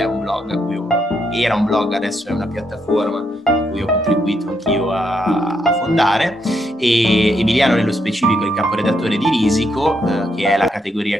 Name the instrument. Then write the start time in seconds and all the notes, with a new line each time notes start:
grand piano
Already playing: C2 A4 E5
0.51 F3 A3 D4
0.91 D5 F5
1.10 A#1
1.69 G#3 A#3 D4
2.29 F1
2.88 G#3 A#3 D4
3.47 D#2 D5 F5
3.89 D#5
4.06 F3 G3 D4 D#4 D5
4.48 C5
4.66 A#1 G4 D#5
5.26 F3 G3 D4 D#4
5.66 C5 F5
5.86 A1 A2
6.45 G3 A3 C4
7.05 D2 F#3
7.64 F#3 C4 D4
8.23 G2 A#5 D6
8.63 C6
8.83 F3 G3 A3 A#3 C4
9.25 A5
9.42 D2 D3
9.86 G5
10.02 F3 G3 A3 A#3 C4
10.45 F5
10.62 C2 A#4 E5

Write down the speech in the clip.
è un blog a cui era un blog, adesso è una piattaforma cui ho contribuito anch'io a, a fondare, e Emiliano nello specifico il caporedattore di Risico, eh, che è la categoria